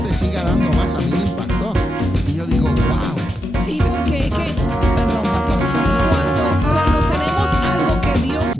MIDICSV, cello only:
0, 0, Header, 1, 2, 480
1, 0, Start_track
1, 0, Key_signature, -6, "minor"
1, 0, Tempo, 511945
1, 681, Time_signature, 4, 2, 24, 8
1, 7999, End_track
2, 0, Start_track
2, 0, Title_t, "Cello"
2, 0, Program_c, 0, 42
2, 207, Note_on_c, 0, 39, 81
2, 316, Note_off_c, 0, 39, 0
2, 442, Note_on_c, 0, 39, 86
2, 554, Note_off_c, 0, 39, 0
2, 684, Note_on_c, 0, 39, 96
2, 1490, Note_off_c, 0, 39, 0
2, 1642, Note_on_c, 0, 51, 80
2, 1844, Note_off_c, 0, 51, 0
2, 1885, Note_on_c, 0, 42, 89
2, 2086, Note_off_c, 0, 42, 0
2, 2360, Note_on_c, 0, 37, 86
2, 2473, Note_off_c, 0, 37, 0
2, 2491, Note_on_c, 0, 39, 85
2, 2583, Note_off_c, 0, 39, 0
2, 2599, Note_on_c, 0, 51, 88
2, 3408, Note_off_c, 0, 51, 0
2, 3564, Note_on_c, 0, 39, 88
2, 3676, Note_off_c, 0, 39, 0
2, 3808, Note_on_c, 0, 39, 76
2, 3918, Note_off_c, 0, 39, 0
2, 4049, Note_on_c, 0, 39, 72
2, 4159, Note_off_c, 0, 39, 0
2, 4287, Note_on_c, 0, 39, 73
2, 4397, Note_off_c, 0, 39, 0
2, 4526, Note_on_c, 0, 39, 91
2, 4928, Note_off_c, 0, 39, 0
2, 5007, Note_on_c, 0, 39, 78
2, 5319, Note_off_c, 0, 39, 0
2, 5382, Note_on_c, 0, 51, 83
2, 5581, Note_off_c, 0, 51, 0
2, 5730, Note_on_c, 0, 39, 88
2, 5928, Note_off_c, 0, 39, 0
2, 6095, Note_on_c, 0, 42, 92
2, 6297, Note_off_c, 0, 42, 0
2, 6441, Note_on_c, 0, 39, 106
2, 6844, Note_off_c, 0, 39, 0
2, 6923, Note_on_c, 0, 39, 86
2, 7235, Note_off_c, 0, 39, 0
2, 7297, Note_on_c, 0, 51, 89
2, 7497, Note_off_c, 0, 51, 0
2, 7643, Note_on_c, 0, 39, 87
2, 7843, Note_off_c, 0, 39, 0
2, 7999, End_track
0, 0, End_of_file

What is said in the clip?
te siga dando más, a mí me impactó. Y yo digo, wow. Sí, porque es que, perdón, pastor, cuando, cuando tenemos algo que Dios